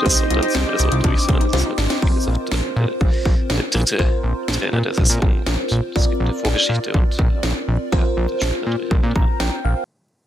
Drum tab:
HH |x-xxx-xxx-xxx-ox|----------------|----------------|----------------|
SD |----o-------o-oo|----o-------o---|----o-------o---|----o-------o---|
BD |o-------o-o-----|o-------o-o-----|o-------o-o-----|o-------o-o-----|

HH |----------------|
SD |----o-------o---|
BD |o-------o-o-----|